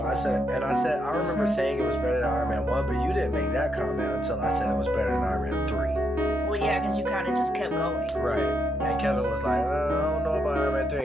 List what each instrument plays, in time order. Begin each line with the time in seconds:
Already playing: double bass section C#2, vibraphone D#5
0.03 bass clarinet D#3, grand piano C#4, vibraphone F#5
0.25 bass clarinet G#3, vibraphone C#5
0.47 vibraphone B4, grand piano B4
0.69 bass clarinet B3, grand piano F#4, vibraphone F#5
0.92 vibraphone G#4
1.13 bass clarinet E3, grand piano D#4, vibraphone D#5
1.35 bass clarinet G#3, vibraphone E5
1.57 grand piano F#4, vibraphone G#4
1.79 bass clarinet C#3, grand piano D#4, vibraphone E5
2.02 vibraphone D#5
2.23 bass clarinet D#3, grand piano C#4, vibraphone F#5
2.45 bass clarinet G#3, vibraphone C#5
2.67 vibraphone B4, grand piano B4
2.88 bass clarinet B3, grand piano F#4, vibraphone F#5
3.11 vibraphone G#4
3.32 bass clarinet E3, grand piano D#4, vibraphone D#5
3.54 vibraphone E5
3.76 grand piano F#4, vibraphone G#4
3.98 bass clarinet C#3, grand piano D#4, vibraphone E5
4.20 vibraphone D#5
4.41 bass clarinet D#3, grand piano C#4, vibraphone F#5
4.64 bass clarinet G#3, vibraphone C#5
4.86 vibraphone B4, grand piano B4
5.07 bass clarinet B3, grand piano F#4, vibraphone F#5
5.29 vibraphone G#4
5.51 bass clarinet E3, grand piano D#4, vibraphone D#5
5.73 vibraphone E5
5.95 grand piano F#4, vibraphone G#4
6.17 bass clarinet C#3, grand piano D#4, vibraphone E5
6.40 vibraphone D#5
6.61 bass clarinet D#3, grand piano C#4, vibraphone F#5
6.83 bass clarinet G#3, vibraphone C#5
7.05 grand piano B4, vibraphone B4
7.27 bass clarinet B3, grand piano F#4, vibraphone F#5
7.49 vibraphone G#4
7.70 bass clarinet E3, grand piano D#4, vibraphone D#5
7.93 vibraphone E5
8.15 grand piano F#4, vibraphone G#4
8.36 bass clarinet C#3, grand piano D#4, vibraphone E5
8.59 vibraphone D#5
8.80 bass clarinet D#3, grand piano C#4, vibraphone F#5
9.02 bass clarinet G#3, vibraphone C#5
9.24 vibraphone B4, grand piano B4
9.45 bass clarinet B3, grand piano F#4, vibraphone F#5
9.68 vibraphone G#4
9.89 bass clarinet E3, grand piano D#4, vibraphone D#5
10.11 vibraphone E5
10.33 grand piano F#4, vibraphone G#4
10.55 bass clarinet C#3, grand piano D#4, vibraphone E5
10.77 vibraphone D#5